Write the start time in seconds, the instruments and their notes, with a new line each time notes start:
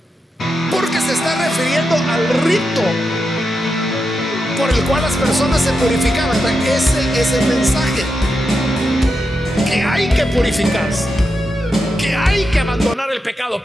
0.40 overdriven electric guitar E2 B2 E3, clean electric guitar E3
0.67 overdriven electric guitar E2 B2 E3, clean electric guitar G3
0.93 overdriven electric guitar E2 B2 E3, clean electric guitar G3, lead electric guitar G5
1.21 overdriven electric guitar E2 B2 E3, clean electric guitar E4
1.47 overdriven electric guitar E2 B2 E3, clean electric guitar G3, lead electric guitar E5
1.76 overdriven electric guitar E2 B2 E3, clean electric guitar B3
2.01 overdriven electric guitar E2 B2 E3, clean electric guitar E4, lead electric guitar D5
2.29 overdriven electric guitar E2 B2 E3, clean electric guitar B3, lead electric guitar C#5
2.56 overdriven electric guitar A2 E3 A3, clean electric guitar A2
2.83 overdriven electric guitar A2 E3 A3, clean electric guitar E3, lead electric guitar B4
3.09 overdriven electric guitar A2 E3 A3, clean electric guitar A3
3.37 overdriven electric guitar A2 E3 A3, clean electric guitar E4, lead electric guitar A4
3.64 overdriven electric guitar A2 E3 A3, clean electric guitar A3
3.91 overdriven electric guitar A2 E3 A3, clean electric guitar C#4
4.18 overdriven electric guitar A2 E3 A3, clean electric guitar E4
4.45 overdriven electric guitar A2 E3 A3, clean electric guitar C#4
4.70 picked electric bass F1, overdriven electric guitar F2 C3 F3, clean electric guitar F3, kick, closed hi-hat
4.97 picked electric bass F1, overdriven electric guitar F2 C3 F3, clean electric guitar A3, closed hi-hat
5.24 picked electric bass F1, overdriven electric guitar F2 C3 F3, clean electric guitar A3, lead electric guitar A5, snare, closed hi-hat
5.52 picked electric bass F1, overdriven electric guitar F2 C3 F3, clean electric guitar F4, kick, closed hi-hat
5.78 picked electric bass F1, overdriven electric guitar F2 C3 F3, clean electric guitar A3, lead electric guitar F5, closed hi-hat
6.05 picked electric bass F1, overdriven electric guitar F2 C3 F3, clean electric guitar C4, kick, closed hi-hat
6.33 picked electric bass F1, overdriven electric guitar F2 C3 F3, clean electric guitar F4, lead electric guitar E5, snare, closed hi-hat
6.59 picked electric bass F2, overdriven electric guitar F2 C3 F3, clean electric guitar C4, lead electric guitar D#5, closed hi-hat
6.86 picked electric bass C2, overdriven electric guitar C3 G3 C4, clean electric guitar C3, kick, closed hi-hat
7.13 picked electric bass C2, overdriven electric guitar C3 G3 C4, clean electric guitar D#3, closed hi-hat
7.40 picked electric bass C2, overdriven electric guitar C3 G3 C4, clean electric guitar G3, snare, closed hi-hat
7.68 picked electric bass C2, overdriven electric guitar C3 G3 C4, clean electric guitar G4, kick, closed hi-hat
7.95 picked electric bass C2, overdriven electric guitar C3 G3 C4, clean electric guitar G3, closed hi-hat
8.21 picked electric bass C2, overdriven electric guitar C3 G3 C4, clean electric guitar C4, kick, closed hi-hat
8.49 picked electric bass C2, overdriven electric guitar C3 G3 C4, clean electric guitar G4, snare, closed hi-hat
8.76 picked electric bass D#2, overdriven electric guitar C3 G3 C4, clean electric guitar C4, closed hi-hat
9.02 picked electric bass E1, clean electric guitar E3, kick, crash
9.06 lead electric guitar B4
9.32 picked electric bass E1
9.44 snare
9.56 picked electric bass E1, clean electric guitar G3, lead electric guitar F#5, snare, open hi-hat
9.84 picked electric bass E1, clean electric guitar B3
10.10 picked electric bass E1, clean electric guitar E3, lead electric guitar E5, kick, open hi-hat
10.38 picked electric bass D2, clean electric guitar G3, kick
10.64 picked electric bass E1, clean electric guitar E4, lead electric guitar D5, snare, open hi-hat
10.92 picked electric bass B1, clean electric guitar G3, lead electric guitar C#5
11.06 snare
11.18 picked electric bass A1, clean electric guitar A2, kick, open hi-hat
11.46 picked electric bass A1
11.72 picked electric bass A1, clean electric guitar A3, snare, open hi-hat
11.99 picked electric bass A1, clean electric guitar C#4
12.26 picked electric bass A1, clean electric guitar E3, kick, open hi-hat
12.53 picked electric bass A1, clean electric guitar A3, kick
12.80 picked electric bass D2, clean electric guitar E4, snare, open hi-hat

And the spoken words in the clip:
porque se está refiriendo al rito por el cual las personas se purificaban. ese es el mensaje. Que hay que purificarse. Que hay que abandonar el pecado.